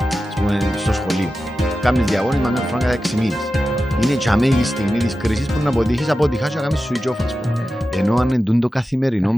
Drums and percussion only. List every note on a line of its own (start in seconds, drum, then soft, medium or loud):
0.00 kick medium
0.00 closed hi-hat soft
0.12 snare loud
0.12 closed hi-hat medium
0.12 tambourine medium
0.24 closed hi-hat soft
0.37 kick medium
0.37 closed hi-hat medium
0.49 closed hi-hat soft
0.61 kick medium
0.61 closed hi-hat medium
0.74 closed hi-hat medium
0.85 kick loud
0.85 closed hi-hat medium
0.98 closed hi-hat medium
1.10 snare loud
1.10 closed hi-hat loud
1.10 tambourine medium
1.22 closed hi-hat medium
1.35 open hi-hat medium
1.47 closed hi-hat soft
1.59 kick loud
1.59 closed hi-hat medium
1.71 closed hi-hat medium
1.83 kick medium
1.83 closed hi-hat medium
1.96 kick medium
1.96 closed hi-hat soft
2.08 snare loud
2.08 closed hi-hat medium
2.08 tambourine medium
2.20 closed hi-hat soft
2.32 kick medium
2.32 closed hi-hat medium
2.45 closed hi-hat soft
2.57 closed hi-hat medium
2.69 closed hi-hat medium
2.81 kick loud
2.81 closed hi-hat medium
2.93 closed hi-hat medium
3.05 snare loud
3.05 closed hi-hat medium
3.05 tambourine medium
3.17 closed hi-hat medium
3.30 open hi-hat medium
3.42 closed hi-hat soft
3.54 kick loud
3.54 closed hi-hat medium
3.66 closed hi-hat medium
3.78 kick medium
3.78 closed hi-hat medium
3.91 kick medium
3.91 closed hi-hat soft
4.03 snare loud
4.03 closed hi-hat medium
4.03 tambourine medium
4.15 closed hi-hat soft
4.27 kick medium
4.27 closed hi-hat medium
4.40 closed hi-hat medium
4.52 kick loud
4.52 closed hi-hat medium
4.52 high tom medium
4.64 closed hi-hat medium
4.64 high tom medium
4.76 closed hi-hat medium
4.88 closed hi-hat medium
4.88 mid tom medium
5.01 closed hi-hat medium
5.01 mid tom medium
5.13 closed hi-hat medium
5.25 floor tom loud
5.25 open hi-hat medium
5.37 closed hi-hat soft
5.37 floor tom medium
5.49 kick loud
5.49 closed hi-hat medium
5.61 closed hi-hat soft
5.73 kick medium
5.73 closed hi-hat medium
5.86 kick medium
5.86 closed hi-hat soft
5.98 cross-stick medium
5.98 closed hi-hat medium
6.10 closed hi-hat soft
6.22 kick medium
6.22 closed hi-hat medium
6.35 closed hi-hat soft
6.47 closed hi-hat medium
6.60 closed hi-hat soft
6.71 kick medium
6.71 closed hi-hat medium
6.83 closed hi-hat medium
6.95 cross-stick loud
6.95 closed hi-hat medium
7.08 closed hi-hat soft
7.20 kick loud
7.20 closed hi-hat medium
7.32 closed hi-hat soft
7.44 closed hi-hat medium
7.56 closed hi-hat soft
7.68 closed hi-hat medium
7.81 kick medium
7.81 closed hi-hat soft
7.93 cross-stick medium
7.93 closed hi-hat medium
8.05 closed hi-hat soft
8.17 kick medium
8.17 closed hi-hat medium